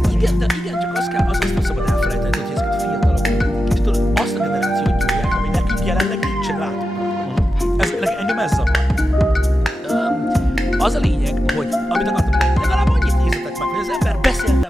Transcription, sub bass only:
X:1
M:4/4
L:1/16
Q:"Swing 16ths" 1/4=131
K:Gphr
V:1 name="Sub bass" clef=bass
G,,,3 B,,, z6 D,,,6- | D,,,3 B,,, z6 D,, G,,,4- G,,, | G,,,3 B,,, z6 D,,,6- | D,,,3 B,,, z12 |
F,,,3 A,,, z6 C,,6- | C,,3 A,,, z6 C,, F,,,4- F,,, | F,,,3 A,,, z6 C,,6- | C,,3 A,,, z8 E,,, z C,,2 |]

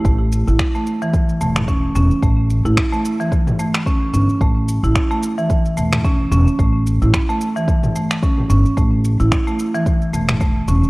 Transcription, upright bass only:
X:1
M:4/4
L:1/16
Q:"Swing 16ths" 1/4=110
K:A
V:1 name="Upright bass" clef=bass
A,,,3 A,,, z6 E,,,4 E,,, z | A,,,3 A,,, z8 z2 =G,,, z | A,,,3 A,,, z6 E,,,4 E,,, z | A,,,3 A,,, z8 z2 =G,,, z |
A,,,3 A,,, z6 E,,,4 E,,, z |]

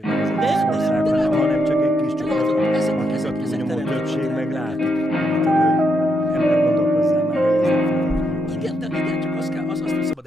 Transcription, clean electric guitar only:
X:1
M:4/4
L:1/8
Q:"Swing 16ths" 1/4=95
K:Ablyd
V:1 name="Clean electric guitar"
[A,,E,G,CE]4 [E,G,CE]3 [G,CE] | [A,,E,G,CE]4 [E,G,CE]3 [G,CE] | [G,,E,F,CE]4 [E,F,CE]3 [F,CE] | [G,,E,F,CE]4 [E,F,CE]3 [F,CE] |]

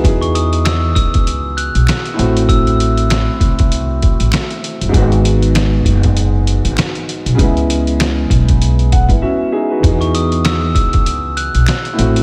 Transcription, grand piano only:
X:1
M:4/4
L:1/16
Q:"Swing 16ths" 1/4=98
K:E
V:1 name="Grand piano"
[FB] z12 z3 | z16 | z16 | z8 z2 f [B,E] [CFe]2 [DGe] [FB]- |
[FB] z12 z3 |]
V:2 name="Grand piano"
[E,B,DG]12- [E,B,DG]2 [A,,A,=CF]2- | [A,,A,=CF]12- [A,,A,CF]2 z2 | [G,,G,B,F]16 | [C,G,B,E]16 |
[E,B,DG]12- [E,B,DG]2 [A,,A,=CF]2 |]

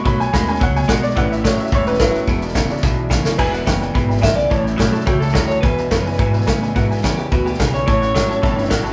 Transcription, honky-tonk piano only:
X:1
M:4/4
L:1/8
Q:1/4=215
K:Emix
V:1 name="Honky-tonk piano"
b g b g f g f d | f e c e c B [B,E]2- | [B,E] z6 z | [Beg] [Bef] [Bef] [Beg] [Beb] [Beb] [Bef] [Beg] |
[cea] [ce=g] [ceg] [cea] [ceg] [cea] [ceb] [cea] | [Beg] [Beg] [Beb] [Beg] [Beg] [Beg] [Beg] [Beg] | [Bef] [Beg] [Beg] [Beg] [Beb] [Beg] [Beg] [Beg] | [cea] [cef] [cef] [cea] [cea] [ceb] [cef] [cea] |]
V:2 name="Honky-tonk piano"
z3 [^D,C] z4 | [=G,B,C]3 z2 [G,B,C] z2 | z3 [F,G,D]3 z2 | z8 |
z8 | z8 | z8 | z8 |]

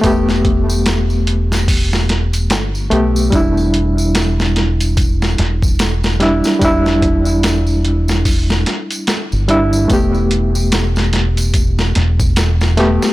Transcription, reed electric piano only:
X:1
M:4/4
L:1/8
Q:"Swing 16ths" 1/4=73
K:Em
V:1 name="Reed electric piano"
[A,B,G]6- [A,B,G] [A,B,G] | [G,DE]6- [G,DE] [G,DE] | [G,DE]6- [G,DE] [G,DE] | [A,B,G]6- [A,B,G] [A,B,G] |]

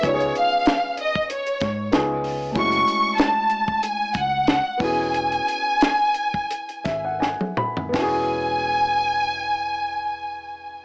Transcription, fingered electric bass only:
X:1
M:4/4
L:1/16
Q:"Swing 16ths" 1/4=90
K:E
V:1 name="Fingered electric bass" clef=bass
C,,2 z8 G,,2 C,,4 | F,,,2 z8 C,,3 z E,,,2- | E,,,2 z8 G,,,3 z3 | E,,,16 |]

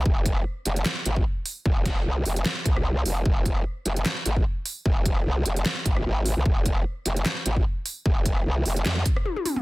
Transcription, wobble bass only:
X:1
M:4/4
L:1/16
Q:"Swing 16ths" 1/4=150
K:Fm
V:1 name="Wobble bass" clef=bass
F,,,4 z2 F,,,2 z2 A,,,2 z4 | F,,,4 C,,2 F,,,2 z2 C,,4 F,,,2 | F,,,4 z2 F,,,2 z2 A,,,2 z4 | F,,,4 C,,2 F,,,2 z2 A,,,2 A,,,3 C,, |
F,,,4 z2 F,,,2 z2 A,,,2 z4 | F,,,4 C,,2 F,,,2 F,,2 z6 |]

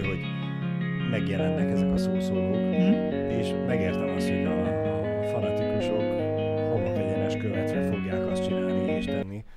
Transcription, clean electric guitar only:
X:1
M:4/4
L:1/16
Q:1/4=156
K:F#
V:1 name="Clean electric guitar"
[C,E,G,C]2 G,2 C2 E,2 G,2 E,2 G,2 E,2 | F,,2 F,2 A,2 C2 F,2 A,2 C2 A,2 | F,,2 F,2 A,2 C2 F,2 G, A, C2 A,2 | G,,2 G,2 B,2 D2 G,2 B,2 D2 B,2 |
G,,2 G,2 B,2 C D G,2 B,2 D2 B,2 | F,,2 F,2 A,2 C2 F,2 A,2 C2 A,2 |]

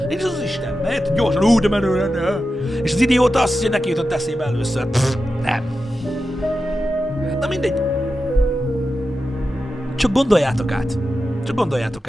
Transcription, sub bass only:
X:1
M:4/4
L:1/16
Q:"Swing 16ths" 1/4=80
K:Cm
V:1 name="Sub bass" clef=bass
F,,,3 z3 _D,,4 D,,2 z2 C,,2- | C,,3 z4 z B,,,2 F,,2 z2 =E,,,2 | F,,,3 z3 _D,,4 D,,2 z2 C,,2- | C,,3 z4 z B,,,2 F,,2 z2 =E,,,2 |]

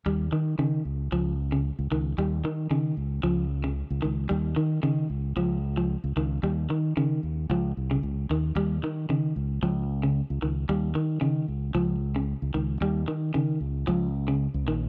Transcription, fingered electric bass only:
X:1
M:4/4
L:1/16
Q:1/4=113
K:Ebmix
V:1 name="Fingered electric bass" clef=bass
E,,2 E,2 E,2 D,,2 D,,4- D,, D,, D,,2 | E,,2 E,2 E,2 D,,2 D,,4- D,, D,, D,,2 | E,,2 E,2 E,2 D,,2 D,,4- D,, D,, D,,2 | E,,2 E,2 E,2 E,,2 D,,2 C,,2 D,,2 E,,2 |
E,,2 E,2 E,2 D,,2 D,,4- D,, D,, D,,2 | E,,2 E,2 E,2 D,,2 D,,4- D,, D,, D,,2 | E,,2 E,2 E,2 D,,2 D,,4- D,, D,, B,,,2 |]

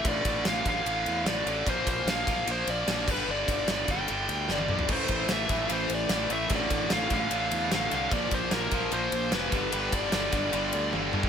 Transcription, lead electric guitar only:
X:1
M:4/4
L:1/8
Q:1/4=149
K:Dm
V:1 name="Lead electric guitar"
d2 f f3 d2 | c c f2 c d2 =B | d2 d g3 d2 | c c e2 c d2 e |
d2 f f3 f f | d c B2 c2 =B2 | =B d d4 z2 |]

